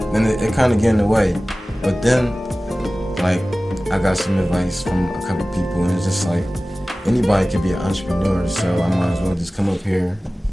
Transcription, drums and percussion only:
0.01 cabasa
0.15 cabasa
0.48 low conga, cabasa
0.68 cabasa
0.83 cabasa
1.16 kick, cabasa
1.35 low conga, cabasa
1.49 clap, cabasa
1.68 kick
1.84 cabasa
2.03 cabasa
2.17 kick, cabasa
2.50 kick, cabasa
2.71 cabasa
2.85 low conga, cabasa
3.18 clap, cabasa
3.38 cabasa
3.53 cabasa
3.71 low conga
3.86 cabasa
4.05 cabasa
4.19 clap, cabasa
4.53 low conga, cabasa
4.73 cabasa
4.86 kick, cabasa
5.21 cabasa
5.40 low conga, cabasa
5.55 cabasa
5.88 cabasa
6.08 cabasa
6.22 low conga, cabasa
6.55 kick, cabasa
6.75 cabasa
6.89 clap, cabasa
7.08 kick, low conga
7.23 cabasa
7.43 cabasa
7.56 kick, cabasa
7.90 kick, low conga, cabasa
8.10 cabasa
8.24 cabasa
8.57 clap, cabasa
8.76 low conga, cabasa
8.92 cabasa
9.26 cabasa

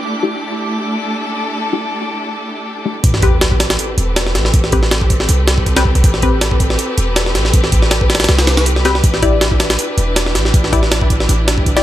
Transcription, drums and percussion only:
3.04 kick, closed hi-hat
3.14 snare
3.22 kick, closed hi-hat
3.41 snare, closed hi-hat
3.51 kick
3.60 snare, closed hi-hat
3.70 snare, closed hi-hat
3.79 closed hi-hat
3.98 closed hi-hat
4.16 snare, closed hi-hat
4.27 snare
4.35 snare, closed hi-hat
4.45 snare
4.54 kick, closed hi-hat
4.64 snare
4.72 kick, closed hi-hat
4.83 snare
4.91 snare, closed hi-hat
5.01 kick
5.10 kick, closed hi-hat
5.20 snare
5.29 closed hi-hat
5.48 snare, closed hi-hat
5.58 kick
5.66 kick, closed hi-hat
5.76 snare, closed hi-hat
5.85 kick
5.95 kick, closed hi-hat
6.04 kick, closed hi-hat
6.14 snare
6.22 kick, closed hi-hat
6.41 snare, closed hi-hat
6.51 kick
6.60 kick, closed hi-hat
6.70 snare
6.79 closed hi-hat
6.98 closed hi-hat
7.16 snare, closed hi-hat
7.26 snare
7.35 snare, closed hi-hat
7.45 snare
7.54 kick, closed hi-hat
7.64 snare
7.72 kick, closed hi-hat
7.82 snare
7.91 snare, closed hi-hat
8.01 kick
8.10 snare, closed hi-hat
8.15 snare, closed hi-hat
8.20 snare, closed hi-hat
8.24 snare, closed hi-hat
8.29 snare, closed hi-hat
8.39 snare, closed hi-hat
8.47 snare, closed hi-hat
8.57 snare, closed hi-hat
8.66 closed hi-hat
8.76 snare
8.85 snare, closed hi-hat
8.95 snare
9.04 kick, closed hi-hat
9.14 snare
9.23 kick, closed hi-hat
9.41 snare, closed hi-hat
9.51 kick
9.60 snare, closed hi-hat
9.70 snare, closed hi-hat
9.79 closed hi-hat
9.98 closed hi-hat
10.16 snare, closed hi-hat
10.26 snare
10.35 snare, closed hi-hat
10.45 snare
10.54 kick, closed hi-hat
10.64 snare
10.73 kick, closed hi-hat
10.83 snare
10.92 snare, closed hi-hat
11.01 kick
11.10 kick, closed hi-hat
11.20 snare
11.29 closed hi-hat
11.48 snare, closed hi-hat
11.58 kick
11.66 kick, closed hi-hat
11.77 snare, closed hi-hat

